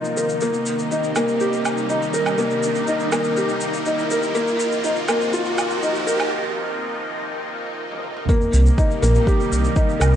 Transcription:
Already playing: C3 D#3 F3 A#3 D#4 F4 A#4, riser
0.05 shaker
0.17 A#4, shaker
0.29 shaker
0.41 C3 G3 A#3, shaker
0.54 shaker
0.66 shaker
0.79 shaker
0.91 D#4, shaker
1.04 shaker
1.16 A#3, low woodblock, shaker
1.28 shaker
1.40 G4, shaker
1.53 shaker
1.65 low woodblock, shaker
1.78 shaker
1.90 D#4, shaker
2.02 shaker
2.14 A#4, shaker
2.26 low woodblock, shaker
2.38 A#3, shaker
2.51 shaker
2.63 shaker
2.75 shaker
2.87 D#4, shaker
3.00 shaker
3.12 A#3, low woodblock, shaker
3.24 shaker
3.37 G4, shaker
3.49 shaker
3.61 shaker
3.74 shaker
3.86 D#4, shaker
3.99 shaker
4.11 A#4, shaker
4.23 shaker
4.34 C3 F3 A#3, shaker
4.48 shaker
4.60 shaker
4.72 shaker
4.84 D#4, shaker
4.96 shaker
5.08 A#3, low woodblock, shaker
5.21 shaker
5.33 F4, shaker
5.45 shaker
5.58 low woodblock, shaker
5.70 shaker
5.83 D#4, shaker
5.95 shaker
6.07 A#4, shaker
6.20 low woodblock, shaker
7.92 high tom
8.04 mid tom
8.17 mid tom
8.28 C3 D#3 G3 A#3 D#4, kick, shaker
8.41 shaker
8.54 C2, shaker
8.66 shaker
8.78 D#4, kick, shaker
8.91 shaker
9.02 A#1 A#3, shaker
9.15 shaker
9.27 G4, kick, shaker
9.40 shaker
9.52 C2, shaker
9.64 shaker
9.76 D#4, kick, shaker
9.89 shaker
10.00 C2 A#4, low woodblock, shaker

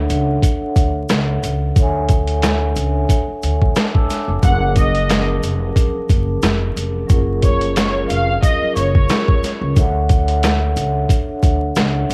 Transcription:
Already playing: D4 A4 C#5 E5 F#5
0.10 C#2, closed hi-hat, shaker
0.43 kick, closed hi-hat, shaker
0.61 muted upright bass stroke
0.76 D2, kick, closed hi-hat, shaker
1.09 C#2, snare, closed hi-hat, shaker
1.43 C#2, closed hi-hat, shaker
1.76 D2 D4 A4 C#5, kick, closed hi-hat, shaker
1.81 E5 G#5
2.09 kick, closed hi-hat, shaker
2.28 closed hi-hat
2.42 snare, closed hi-hat, shaker
2.76 C#2, closed hi-hat, shaker
3.09 kick, closed hi-hat, shaker
3.28 muted upright bass stroke
3.42 D2, closed hi-hat, shaker
3.62 kick
3.75 A5 D6, snare, closed hi-hat, shaker
3.95 A5 E6, kick
4.10 snare, closed hi-hat, shaker
4.27 F1 A5 D6
4.40 F#1 F3 F#3 C#4 F#5, kick, closed hi-hat, shaker
4.45 G#4 A#4
4.76 D#5, kick, closed hi-hat, shaker
4.95 closed hi-hat
5.09 snare, closed hi-hat, shaker
5.43 F1, closed hi-hat, shaker
5.76 kick, closed hi-hat, shaker
5.95 muted upright bass stroke
6.09 F#1, kick, closed hi-hat, shaker
6.42 F1, snare, closed hi-hat, shaker
6.76 F1, closed hi-hat, shaker
7.07 F#1 F#3 C#4 F4, kick, closed hi-hat, shaker
7.12 G#4 A#4
7.42 C#5, kick, closed hi-hat, shaker
7.61 closed hi-hat
7.76 C#5, snare, closed hi-hat, shaker
8.09 F1 F5, closed hi-hat, shaker
8.43 D#5, kick, closed hi-hat, shaker
8.61 muted upright bass stroke
8.76 F#1 C#5, closed hi-hat, shaker
8.95 kick
9.09 snare, closed hi-hat, shaker
9.28 kick
9.44 snare, closed hi-hat, shaker
9.61 C#2
9.74 D2 D4 A4 C#5, kick, closed hi-hat, shaker
9.78 E5 F#5
10.09 kick, closed hi-hat, shaker
10.28 closed hi-hat
10.43 snare, closed hi-hat, shaker
10.76 C#2, closed hi-hat, shaker
11.09 kick, closed hi-hat, shaker
11.28 muted upright bass stroke
11.43 D2, kick, closed hi-hat, shaker
11.76 C#2, snare, closed hi-hat, shaker
12.10 C#2, shaker

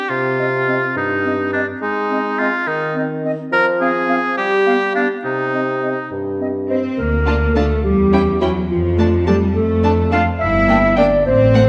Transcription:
Already playing: G4
0.10 C3 F4
0.38 C4 D#5
0.67 C4 D#5
0.96 G2 D#4
1.25 C4 D#5
1.53 C4 D4 D#5
1.82 G#3 D#4
2.10 C4 D#5
2.39 C4 F4 D#5
2.67 D#3 D#4
2.95 C4 D#5
3.23 C4 D#5
3.52 F3 A#4
3.81 C4 G#4 F5
4.08 C4 F5
4.37 G3 G4
4.66 B3 F5
4.95 B3 D4 F5
5.24 C3 D#4
5.53 C4 D#5
5.82 C4 D#5
6.12 G2
6.40 C4 D#5
6.69 C4 C5 D#5
6.97 D2 A#3 A#4
7.26 D4 F4 A5
7.54 A3 D4 F4 A4 A5
7.83 E2 G3 G4
8.13 C#4 E4 G5
8.41 F#3 C#4 E4 F#4 G5
8.69 F2 F3 F4
8.98 A3 D4 A5
9.27 G3 A3 D4 G4 A5
9.55 F2 A3 A4
9.83 A3 D4 A5
10.11 A3 D4 F4 F5 A5
10.39 G1 E4 E5
10.69 A#3 D4 G5
10.96 A#3 D4 D5 G5
11.26 A1 C4 C5
11.54 A3 C4 F#5

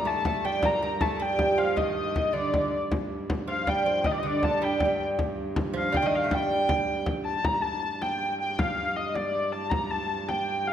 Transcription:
Already playing: G2
0.05 A3 A5, frame drum
0.25 A3, frame drum
0.43 G3 G5, frame drum
0.62 A#3 A#5, frame drum
0.83 A#3
1.01 A3 A5, frame drum
1.19 G3 G5, frame drum
1.39 frame drum
1.58 F3 F5, frame drum
1.76 D#3 D#5, frame drum
1.97 frame drum
2.16 frame drum
2.33 D3 D5
2.54 frame drum
2.92 G2, frame drum
3.30 frame drum
3.48 F3 F5, frame drum
3.67 G3 G5, frame drum
3.86 F3, frame drum
4.04 D#3 D#5, frame drum
4.12 D5
4.18 D#5
4.23 D3 D5
4.43 A5, frame drum
4.62 G3 G5, frame drum
4.80 frame drum
4.85 G3
5.00 frame drum
5.19 frame drum
5.56 frame drum
5.73 F3, frame drum
5.78 F5
5.92 G3 G5, frame drum
6.02 D#3 D#5
6.13 F5, frame drum
6.24 A3
6.31 G3 G5, frame drum
6.50 frame drum
6.69 frame drum
7.06 frame drum
7.25 A5, frame drum
7.44 G2 A#5, frame drum
7.62 A5
7.83 frame drum
8.01 G5, frame drum
8.39 G5
8.59 F5, frame drum
8.96 D#5, frame drum
9.15 D5, frame drum
9.52 A5
9.70 A#5, frame drum
9.91 A5
10.09 frame drum
10.28 G5, frame drum
10.67 F5

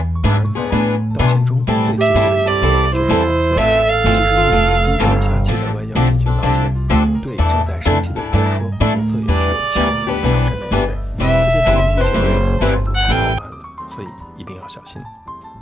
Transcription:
Already playing: E2
0.23 G#2 E3 B3 D4 G#4 B4
0.55 B3 D4 G#4, muted upright bass stroke
0.72 A2 E3 B3 D4 G#4 B4
1.19 B2 E3 B3 D4 G#4 B4
1.67 A2 E3 G3 C4 E4 A4
1.98 G4 E5
2.14 G2 E3 G3 C4 E4 A4
2.45 C4 E4 G4 A4 D5
2.61 C2 E3 G3 C4 E4 A4
2.92 E4 C5
3.09 E2 E3 G3 C4 E4 A4
3.55 A1 E3 A3 C4 F4 A4 E5
3.86 A4 F5
4.04 G1 E3 A3 C4 F4 A4
4.35 C4 F4 A4
4.52 F1 E3 A3 C4 F4 A4
5.00 G1 E3 A3 C4 F4 A4
5.47 A1 D3 F3 C4 D4 A4
5.95 B1 D3 F3 C4 D4 A4
6.26 C4 D4 A4
6.42 C2 D3 F3 C4 D4 A4
6.89 D2 D3 F3 C4 D4 A4
7.21 muted upright bass stroke
7.38 E2 E3 A3 D4 E4 A4
7.85 F2 E3 A3 D4 E4 A4
8.16 D4 E4 A4, muted upright bass stroke
8.33 G2 E3 A3 D4 E4 A4
8.80 A2 E3 A3 D4 E4 A4
9.28 E2 E3 G3 B3 D4 E4 G4 B4 D5
9.59 muted upright bass stroke
9.75 D2 E3 G3 B3 D4 E4 G4 B4
10.07 B3 D4 G4 B4
10.23 B1 E3 G3 B3 D4 E4 G4 B4
10.54 muted upright bass stroke
10.71 G1 E3 G3 B3 D4 E4 G4 B4
11.18 E1 E3 G3 C4 E4 B4 E5
11.66 F#1 E3 G3 C4 E4 B4
11.97 C4 E4 B4 C5
12.14 F#1 E3 G3 C4 E4 B4
12.61 G1 E3 G3 C4 E4 B4
12.95 F#5
13.08 A1 E3 G3 C4 E4 A4 G5

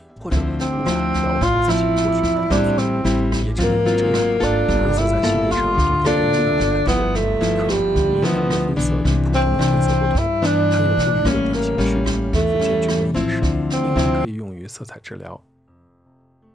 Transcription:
0.31 D2 D3 F3 C4 E4, kick, snare
0.59 C4, snare
0.86 D2 F3 C4 E4, cross-stick, snare
1.14 kick, snare
1.40 A1 A2 F4, kick, snare
1.68 F3 C4 E4, cross-stick, snare
1.96 snare
2.23 E2, kick, snare
2.50 A1 A2 G3 C4 D4 E4, kick, cross-stick, snare
2.78 C4, snare
3.05 A1 G3 C4 E4, snare
3.32 kick, cross-stick, snare
3.58 G#1 G#2 F#3 C4 F4, kick, snare
3.63 A#3
3.86 F#3 C4 F4, snare
4.14 cross-stick, snare
4.40 G#1 A#3 D4 F4 A4, kick, snare
4.68 G1 G3, kick, snare
4.96 E4, snare
5.23 G1 A#3 F4 A4, cross-stick, snare
5.51 F4, kick, snare
5.77 D2 D3, kick, snare
6.05 A#3 D4 F4 A4, cross-stick, snare
6.32 snare
6.59 G1, kick, snare
6.86 G1 G2 F3 B3 E4, kick, cross-stick, snare
7.15 A3, snare
7.41 G1 F3 B3 E4, snare
7.69 G3, kick, cross-stick, snare
7.95 D2 D3, kick, snare
8.22 F3 B3 E4, snare
8.50 cross-stick, snare
8.76 B1 E3 B3 D4, kick, snare
9.05 C2 C3, kick, snare
9.33 C4, snare
9.59 C2 E3 D4, cross-stick, snare
9.87 kick, snare
10.15 G2 E4, kick, snare
10.42 E3 B3 D4, cross-stick, snare
10.70 snare
10.97 B1, kick, snare
11.25 A1 A2 G3 A#3 C#4, kick, cross-stick, snare
11.53 A#3, snare
11.78 A1 G3 A#3 C#4, snare
12.06 kick, cross-stick, snare
12.33 E2 E3 A3, kick, snare
12.60 G3 C#4, snare
12.88 cross-stick, snare
13.14 A1 F3 C4 E4, kick, snare
13.42 D2 D3, kick, snare
13.70 C4, snare
13.95 D2 F3 C4 E4, cross-stick, snare

